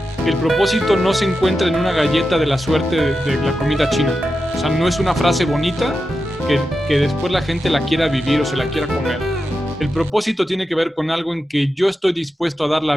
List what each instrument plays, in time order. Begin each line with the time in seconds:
Already playing: fingered electric bass G#1, alto saxophone G#4
0.18 fingered electric bass B1, transistor combo organ B3 E4 G#4, cowbell, high conga, low conga, low timbale, short guiro
0.34 short guiro
0.50 fingered electric bass A1, alto saxophone B4, cowbell, long guiro
0.81 fingered electric bass A1, transistor combo organ C4 E4 A4, alto saxophone A4, cowbell, high conga, short guiro
0.97 high conga, short guiro
1.12 fingered electric bass C2, alto saxophone A4, cowbell, long guiro
1.43 fingered electric bass E2, transistor combo organ C4 E4 A4, alto saxophone D4, cowbell, high conga, low timbale, short guiro
1.58 alto saxophone E4, short guiro
1.74 fingered electric bass A1, alto saxophone E4, cowbell, long guiro
1.89 alto saxophone A4
2.05 fingered electric bass A1, transistor combo organ C4 E4 C5, cowbell, high conga, short guiro
2.21 short guiro
2.36 fingered electric bass C2, cowbell, long guiro
2.67 fingered electric bass E2, transistor combo organ C4 E4 A4, cowbell, high conga, low conga, short guiro
2.83 short guiro
2.98 fingered electric bass E1, alto saxophone B4, cowbell, long guiro
3.29 fingered electric bass E1, transistor combo organ B3 E4 G#4, alto saxophone G#4, cowbell, high conga, short guiro
3.45 high conga, short guiro
3.60 fingered electric bass G#1, alto saxophone G#4, cowbell, long guiro
3.76 alto saxophone E5
3.92 fingered electric bass B1, transistor combo organ B3 E4 G#4, alto saxophone G#4, cowbell, high conga, low timbale, short guiro
4.07 alto saxophone B4, short guiro
4.23 fingered electric bass E1, alto saxophone E4, cowbell, long guiro
4.54 fingered electric bass E1, transistor combo organ B3 E4 G#4, cowbell, high conga, short guiro
4.69 short guiro
4.85 fingered electric bass G#1, cowbell, high conga, long guiro
5.01 low conga
5.16 fingered electric bass B1, transistor combo organ B3 E4 G#4, cowbell, low conga, low timbale, short guiro
5.31 low conga, short guiro
5.47 fingered electric bass A1, alto saxophone E4, high conga, low conga, long guiro
5.63 alto saxophone E4
5.78 transistor combo organ C4 E4 A4, alto saxophone A4, high conga, short guiro
5.93 alto saxophone F#4, short guiro
6.09 fingered electric bass A1, alto saxophone G4, high conga, low conga, long guiro
6.25 alto saxophone A4
6.39 fingered electric bass E2, transistor combo organ C4 E4 A4, alto saxophone C5, high conga, short guiro
6.56 alto saxophone C5, short guiro
6.71 fingered electric bass G1, alto saxophone D5, high conga, low conga, long guiro
7.02 transistor combo organ B3 D4 G4, high conga, short guiro
7.18 short guiro
7.33 fingered electric bass G1, high conga, low conga, long guiro
7.64 fingered electric bass D2, transistor combo organ B3 D4 G4, high conga, low conga, short guiro
7.80 short guiro
7.96 fingered electric bass A1, alto saxophone E4, high conga, long guiro
8.12 alto saxophone E4
8.26 transistor combo organ C4 E4 A4, alto saxophone A4, high conga, short guiro
8.42 alto saxophone F#4, short guiro
8.58 fingered electric bass A1, alto saxophone G4, high conga, low conga, long guiro
8.74 alto saxophone G4
8.89 fingered electric bass E2, transistor combo organ C4 E4 A4, alto saxophone A4, high conga, low conga, short guiro
9.04 alto saxophone B4, short guiro
9.20 fingered electric bass G1, alto saxophone G4, high conga, low conga, long guiro
9.51 transistor combo organ B3 D4 G4, high conga, short guiro
9.67 short guiro
9.82 fingered electric bass G1, high conga, low conga, long guiro